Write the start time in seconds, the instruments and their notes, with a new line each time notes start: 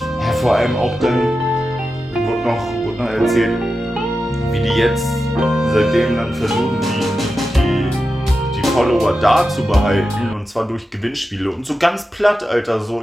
Already playing: fingered electric bass D#2, upright piano C3 G3 C4 D#4 G4, tonewheel organ G3 C4 D#4 C5, saxophone section D#4 G4 C5, clean electric guitar C5
0.65 fingered electric bass G1
1.00 fingered electric bass F1, tonewheel organ F3 C4 D#4 A4, upright piano C4 D#4 F4 A4, saxophone section C4 D#4 A4
1.04 clean electric guitar A4
1.39 saxophone section A4, clean electric guitar A4
1.76 saxophone section G4, clean electric guitar G4
2.11 fingered electric bass A1, saxophone section A3 C4 F4
2.16 clean electric guitar F4
2.84 fingered electric bass A1
3.18 fingered electric bass A#1, upright piano A#2 A#3 C#4 F4 A#4, tonewheel organ F3 A#3 C#4 A#4, saxophone section A#3 C#4
3.22 saxophone section F4, clean electric guitar F4
3.55 saxophone section G4
3.61 clean electric guitar G4
3.92 saxophone section C#4 F4 A#4, clean electric guitar A#4
4.29 fingered electric bass C#2
4.70 clean electric guitar A#4
5.02 fingered electric bass C#2
5.35 fingered electric bass D#2, upright piano D#3 A#3 D#4 G4 A#4, tonewheel organ D#3 G3 A#3 G4, saxophone section D#4 G4 C5
5.42 clean electric guitar C5
6.47 fingered electric bass G2, saxophone section D#4 G4 A#4, clean electric guitar A#4, snare
6.82 snare
7.00 snare
7.18 fingered electric bass A#1, snare
7.37 snare
7.55 fingered electric bass C2, upright piano C3 C4 C#4 G4 C5, tonewheel organ D#3 G3 C4 G4, saxophone section C4 F4, clean electric guitar F4, kick, closed hi-hat
7.62 upright piano D#4
7.83 clean electric guitar F#4
7.92 saxophone section G4, clean electric guitar G4, closed hi-hat, tambourine
8.27 kick, closed hi-hat, tambourine
8.31 saxophone section A#4, clean electric guitar A#4
8.64 fingered electric bass D#2, tonewheel organ D#3 G#3 C#4 F4, upright piano D#3 C#4 D#4 F4 G#4, saxophone section F4, clean electric guitar C5, snare, closed hi-hat, tambourine
8.68 saxophone section G#4 C5
9.00 closed hi-hat
9.36 fingered electric bass G1, closed hi-hat, tambourine
9.72 fingered electric bass G#1, upright piano G#2 G#3 A#3 D#4 C5, tonewheel organ D#3 G#3, kick, closed hi-hat
9.76 tonewheel organ C4 C5, saxophone section C4 D#4 G#4, clean electric guitar G#4
9.80 upright piano C4
10.10 saxophone section G#4, clean electric guitar G#4, closed hi-hat, tambourine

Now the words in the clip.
Ja, vor allem auch dann wurde noch, wurde noch erzählt, wie die jetzt seitdem dann versuchen, die, die, die, die Follower da zu behalten und zwar durch Gewinnspiele und so ganz platt, Alter, so,